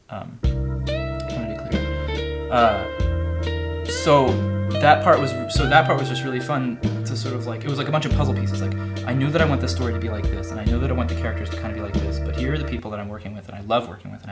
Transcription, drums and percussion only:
0.44 kick loud
0.44 closed hi-hat medium
0.87 closed hi-hat soft
1.30 snare soft
1.30 closed hi-hat medium
1.72 snare medium
1.72 closed hi-hat medium
2.15 closed hi-hat medium
2.58 closed hi-hat medium
3.00 kick medium
3.00 closed hi-hat medium
3.43 closed hi-hat soft
3.85 closed hi-hat soft
4.28 snare medium
4.28 closed hi-hat medium
4.71 closed hi-hat medium
5.13 closed hi-hat medium
5.56 kick loud
5.56 closed hi-hat medium
5.98 closed hi-hat medium
6.41 closed hi-hat soft
6.83 snare medium
6.83 closed hi-hat medium
7.26 closed hi-hat medium
7.69 closed hi-hat medium
8.11 kick medium
8.11 closed hi-hat medium
8.54 closed hi-hat medium
8.96 closed hi-hat medium
9.39 snare medium
9.39 closed hi-hat medium
9.82 closed hi-hat medium
10.24 kick medium
10.24 closed hi-hat medium
10.66 kick loud
10.66 closed hi-hat medium
11.09 closed hi-hat medium
11.52 closed hi-hat medium
11.94 snare medium
11.94 closed hi-hat medium
12.38 closed hi-hat medium

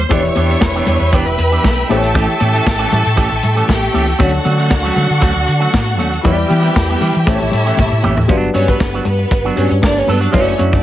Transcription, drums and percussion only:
0.10 kick loud
0.10 closed hi-hat medium
0.10 muted conga medium
0.25 closed hi-hat soft
0.35 closed hi-hat medium
0.35 muted conga medium
0.51 closed hi-hat soft
0.61 kick loud
0.61 snare loud
0.61 high conga medium
0.75 closed hi-hat soft
0.86 closed hi-hat medium
0.86 low conga medium
1.00 closed hi-hat soft
1.13 kick loud
1.13 closed hi-hat medium
1.26 closed hi-hat soft
1.38 closed hi-hat medium
1.38 muted conga soft
1.52 closed hi-hat soft
1.64 kick loud
1.64 snare medium
1.64 high conga medium
1.78 closed hi-hat soft
1.90 closed hi-hat medium
1.90 high conga medium
2.03 closed hi-hat soft
2.15 kick loud
2.15 closed hi-hat medium
2.15 muted conga medium
2.29 closed hi-hat soft
2.40 closed hi-hat medium
2.40 muted conga medium
2.55 closed hi-hat soft
2.67 kick loud
2.67 snare loud
2.67 high conga medium
2.80 snare soft
2.80 closed hi-hat soft
2.91 closed hi-hat medium
2.91 low conga medium
3.05 closed hi-hat soft
3.17 kick loud
3.17 closed hi-hat medium
3.31 closed hi-hat soft
3.43 closed hi-hat medium
3.43 low conga medium
3.57 closed hi-hat soft
3.68 kick loud
3.68 snare loud
3.68 high conga medium
3.82 closed hi-hat soft
3.94 closed hi-hat medium
3.94 high conga medium
4.07 closed hi-hat soft
4.19 kick loud
4.19 closed hi-hat medium
4.19 muted conga medium
4.34 closed hi-hat soft
4.45 closed hi-hat medium
4.45 muted conga medium
4.59 closed hi-hat soft
4.70 kick loud
4.70 snare loud
4.70 high conga medium
4.85 snare soft
4.96 closed hi-hat medium
4.96 low conga medium
5.09 closed hi-hat soft
5.22 kick loud
5.22 closed hi-hat medium
5.48 closed hi-hat medium
5.61 closed hi-hat soft
5.73 kick loud
5.73 snare loud
5.73 high conga medium
5.99 closed hi-hat medium
5.99 high conga medium
6.13 closed hi-hat medium
6.24 kick loud
6.24 closed hi-hat medium
6.24 muted conga medium
6.50 closed hi-hat medium
6.50 muted conga medium
6.65 closed hi-hat soft
6.76 kick loud
6.76 snare loud
6.76 high conga medium
6.90 closed hi-hat soft
7.01 open hi-hat medium
7.01 low conga medium
7.15 closed hi-hat soft
7.27 kick loud
7.27 closed hi-hat medium
7.41 closed hi-hat soft
7.52 closed hi-hat medium
7.52 muted conga soft
7.52 low conga medium
7.67 closed hi-hat soft
7.77 kick medium
7.77 high tom medium
7.77 high conga medium
8.03 mid tom medium
8.03 high conga medium
8.17 floor tom medium
8.28 kick loud
8.28 closed hi-hat medium
8.28 muted conga medium
8.54 closed hi-hat medium
8.54 muted conga medium
8.68 kick medium
8.68 closed hi-hat soft
8.80 kick loud
8.80 snare loud
8.80 high conga medium
8.94 snare soft
9.05 closed hi-hat medium
9.05 low conga medium
9.19 closed hi-hat soft
9.31 kick loud
9.31 closed hi-hat medium
9.56 closed hi-hat medium
9.56 muted conga soft
9.70 closed hi-hat soft
9.82 kick loud
9.82 snare loud
9.82 high conga medium
10.07 open hi-hat medium
10.07 high conga medium
10.22 closed hi-hat medium
10.33 kick loud
10.33 closed hi-hat medium
10.33 muted conga medium
10.48 closed hi-hat soft
10.59 closed hi-hat medium
10.59 muted conga medium
10.73 kick medium
10.73 closed hi-hat soft

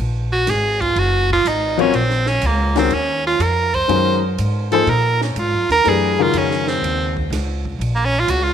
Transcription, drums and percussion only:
0.47 snare soft
0.47 hi-hat pedal medium
0.47 ride medium
0.81 kick medium
0.81 ride medium
0.96 ride medium
1.30 kick medium
1.46 hi-hat pedal medium
1.46 ride medium
1.79 ride soft
1.94 ride medium
2.10 snare soft
2.26 snare soft
2.42 hi-hat pedal medium
2.42 ride medium
2.76 snare medium
2.76 ride medium
2.91 ride medium
3.40 hi-hat pedal medium
3.40 ride medium
3.74 kick medium
3.74 ride soft
3.89 ride medium
4.38 hi-hat pedal medium
4.38 ride medium
4.72 ride medium
4.87 ride medium
5.21 snare soft
5.36 hi-hat pedal medium
5.36 ride medium
5.70 snare soft
5.70 ride medium
5.85 ride medium
6.34 hi-hat pedal medium
6.34 ride medium
6.51 snare soft
6.67 snare soft
6.84 ride medium
7.17 kick medium
7.33 snare soft
7.33 hi-hat pedal soft
7.33 ride medium
7.65 kick medium
7.81 ride medium
8.28 hi-hat pedal medium
8.28 ride medium

